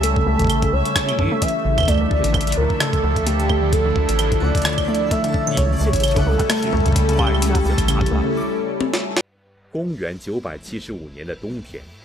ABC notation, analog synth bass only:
X:1
M:4/4
L:1/16
Q:"Swing 16ths" 1/4=130
K:Dm
V:1 name="Analog synth bass" clef=bass
^C,,2 C,, A,,,3 C,, z3 G,, z3 A,,,2 | D,,2 D,, A,,,3 D,, z3 D,,6- | D,,2 D,, A,,,3 D,, z8 z | ^C,,2 C,, A,,,3 C,, z3 C,,6- |
^C,,2 C,, A,,,3 C,, z8 z |]